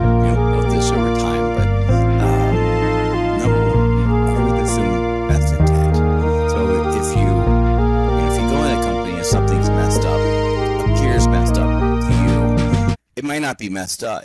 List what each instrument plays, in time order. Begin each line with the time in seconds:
Already playing: flugelhorn F4, analog synth pad A#4
0.03 fingered electric bass A#1, grand piano A#3, analog synth pad D5 F5 D6
0.35 grand piano A#3, flugelhorn G#4
0.64 grand piano A#3, flugelhorn G4
0.95 grand piano A#3, flugelhorn F4
1.58 fingered electric bass G1
1.88 fingered electric bass A1, grand piano C4, flugelhorn F4, analog synth pad D#5 A5 C6
2.20 grand piano D#4, flugelhorn G4
2.51 grand piano F3, flugelhorn A4
2.82 grand piano D#4
3.14 flugelhorn F4
3.45 fingered electric bass A1, flugelhorn A#4
3.74 fingered electric bass A#1, grand piano A#3, analog synth pad A#4 D5 D6
4.05 grand piano A#3, flugelhorn G#4
4.38 grand piano A#3, flugelhorn G4
4.68 grand piano A#3, flugelhorn F4
5.29 fingered electric bass D2
5.59 fingered electric bass D#2, grand piano D#3, flugelhorn G4, analog synth pad G5 D#6
5.91 grand piano A#3, flugelhorn G#4
6.22 grand piano D#3, flugelhorn A#4
6.54 grand piano A#3
6.84 flugelhorn G4
7.15 fingered electric bass G#1, flugelhorn F4
7.46 fingered electric bass A#1, grand piano A#3, analog synth pad D5 D6
7.78 grand piano A#3, flugelhorn G#4
8.08 grand piano A#3, flugelhorn G4
8.39 grand piano A#3, flugelhorn F4
9.01 fingered electric bass G1
9.31 fingered electric bass G#1, grand piano G#3, flugelhorn G4, analog synth pad D#5 A#5 C6
9.63 grand piano D#4, flugelhorn G#4
9.95 grand piano G#3, flugelhorn A#4
10.24 grand piano D#4
10.56 flugelhorn G4
10.86 fingered electric bass G#1, flugelhorn F4
11.16 fingered electric bass A#1, grand piano A#3, analog synth pad D#5 G5 D#6
11.48 grand piano A#3, flugelhorn D#4
11.80 grand piano A#3, flugelhorn G4
12.09 fingered electric bass A#1, grand piano A#3, flugelhorn D4, analog synth pad F5 D6, snare
12.27 snare
12.41 grand piano A#3
12.57 snare
12.71 fingered electric bass G1, grand piano A#3, snare
12.88 snare